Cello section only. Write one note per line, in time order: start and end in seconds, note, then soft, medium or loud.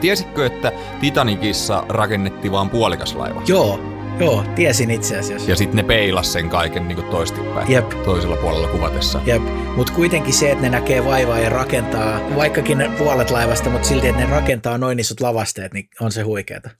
0.09 0.80 A#4 medium
0.82 1.06 G#4 medium
1.06 1.30 G4 medium
1.30 1.54 D#4 medium
1.54 2.03 F4 medium
2.03 3.25 G4 medium
3.25 3.50 A#4 medium
3.50 3.74 G#4 medium
3.74 3.98 G4 medium
3.98 4.94 F4 medium
4.95 6.01 D#4 medium
6.01 6.96 G#4 medium
6.98 7.89 G#4 loud
7.90 9.27 C5 loud
9.31 9.76 G4 loud
9.76 10.70 G#4 medium
10.70 11.63 F4 loud
11.63 12.66 E4 loud
12.65 13.39 E5 loud
13.38 13.63 D#5 loud
13.63 14.50 C#5 loud